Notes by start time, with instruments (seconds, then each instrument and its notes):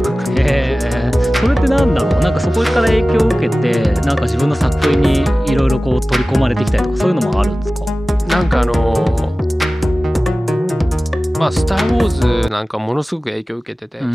Already playing: synth pluck F#3, pipe organ A#3 B3 D#4
0.04 synth pluck B2, 808-style bass F#3, grand piano G#4, closed hi-hat
0.26 synth pluck B2, grand piano F#4, closed hi-hat
0.37 808-style bass B1, kick
0.48 synth pluck B2, closed hi-hat
0.69 grand piano G#4
0.81 closed hi-hat
0.91 synth pluck B2, closed hi-hat
1.13 808-style bass B1, synth pluck B2, grand piano G#4, soft synth lead B4, kick, closed hi-hat
1.24 closed hi-hat
1.35 synth pluck B2, clap
1.46 808-style bass B1, kick
1.56 808-style bass B1, synth pluck F#3, grand piano A#4, kick, cross-stick
1.67 closed hi-hat
1.78 808-style bass D#2, synth pluck D#3, pipe organ D#3 F#4 F5, grand piano A#4, soft synth lead D#5, kick, closed hi-hat
1.99 synth pluck D#3, 808-style bass F#3, grand piano G#4, closed hi-hat
2.11 808-style bass D#2, kick
2.22 synth pluck D#3, closed hi-hat
2.33 808-style bass F#2
2.44 808-style bass D#2, grand piano F#4
2.54 closed hi-hat
2.65 808-style bass D2, synth pluck D#3, soft synth lead B4, clap
2.87 808-style bass D#2, synth pluck D#3, grand piano F#4, soft synth lead A#4, kick, closed hi-hat
3.09 synth pluck D#3
3.20 808-style bass A#2, kick, closed hi-hat
3.30 synth pluck F#3, grand piano F4, soft synth lead G#4, cross-stick, closed hi-hat
3.52 synth pluck D#3, grand piano F#4, closed hi-hat
3.63 808-style bass F#3
3.73 808-style bass A#2, synth pluck D#3, grand piano F4, closed hi-hat
3.85 808-style bass D#2, kick
3.96 synth pluck D#3, closed hi-hat
4.03 closed hi-hat
4.10 closed hi-hat
4.17 grand piano F#4, cross-stick
4.28 closed hi-hat
4.39 808-style bass D#3, synth pluck D#3, closed hi-hat
4.50 808-style bass D#2
4.61 808-style bass D#2, synth pluck D#3, grand piano A#4, kick, closed hi-hat
4.72 closed hi-hat
4.83 808-style bass F2, synth pluck D#3, grand piano F#4, soft synth lead A#4, clap
4.93 808-style bass D#2, kick
5.04 808-style bass D#2, synth pluck F#3, grand piano F4, soft synth lead D#5, kick, cross-stick, open hi-hat
5.15 closed hi-hat
5.26 808-style bass G#1, synth pluck G#3, grand piano B4, kick, closed hi-hat
5.47 synth pluck G#3, grand piano A#4, closed hi-hat
5.59 808-style bass G#1, kick
5.70 synth pluck G#3, closed hi-hat
5.80 808-style bass A#1
5.91 808-style bass G#1, grand piano G#4
6.02 closed hi-hat
6.13 synth pluck G#3, clap
6.24 808-style bass G#2
6.35 808-style bass G#2, synth pluck G#3, grand piano G#4, kick, closed hi-hat
6.56 synth pluck G#3
6.67 808-style bass G#1, kick, closed hi-hat
6.78 synth pluck B3, grand piano F#4, cross-stick, closed hi-hat
7.00 808-style bass D#3, synth pluck G#3, grand piano G#4, closed hi-hat
7.21 synth pluck G#3, grand piano F#4, closed hi-hat
7.33 808-style bass G#1, kick
7.44 synth pluck G#3, closed hi-hat
7.65 grand piano G#4
7.76 closed hi-hat
7.87 synth pluck G#3, closed hi-hat
8.09 808-style bass G#1, synth pluck G#3, grand piano G#4, kick, closed hi-hat
8.20 closed hi-hat
8.31 synth pluck G#3, clap
8.41 808-style bass G#1, kick
8.52 808-style bass G#1, synth pluck B3, grand piano A#4, kick, cross-stick
8.63 closed hi-hat
8.74 808-style bass D#2, synth pluck D#3, grand piano A#4, kick, closed hi-hat
8.95 synth pluck D#3, 808-style bass F#3, grand piano G#4, closed hi-hat
9.07 808-style bass D#2, kick
9.18 synth pluck D#3, closed hi-hat
9.28 808-style bass F#2
9.39 808-style bass D#2, grand piano F#4
9.50 closed hi-hat
9.61 808-style bass D2, synth pluck D#3, clap
9.82 808-style bass D#2, synth pluck D#3, grand piano F#4, kick, closed hi-hat
10.04 synth pluck D#3
10.15 808-style bass A#2, kick, closed hi-hat
10.26 synth pluck F#3, grand piano F4, cross-stick, closed hi-hat
10.48 synth pluck D#3, grand piano F#4, closed hi-hat
10.59 808-style bass F#3
10.69 808-style bass A#2, synth pluck D#3, grand piano F4, closed hi-hat
10.80 808-style bass D#2, kick
10.91 synth pluck D#3, closed hi-hat
10.99 closed hi-hat
11.06 closed hi-hat
11.13 grand piano F#4, cross-stick
11.24 closed hi-hat
11.35 synth pluck D#3, 808-style bass D#3, closed hi-hat
11.46 808-style bass D#2
11.56 808-style bass D#2, synth pluck D#3, grand piano A#4, kick, closed hi-hat
11.68 closed hi-hat
11.78 808-style bass F2, synth pluck D#3, grand piano F#4, clap
11.89 808-style bass D#2, kick
12.00 808-style bass D#2, synth pluck F#3, grand piano F4, kick, cross-stick, open hi-hat
12.10 closed hi-hat
12.22 808-style bass B1, synth pluck B2, grand piano B4, kick, closed hi-hat
12.43 synth pluck B2, grand piano A#4, closed hi-hat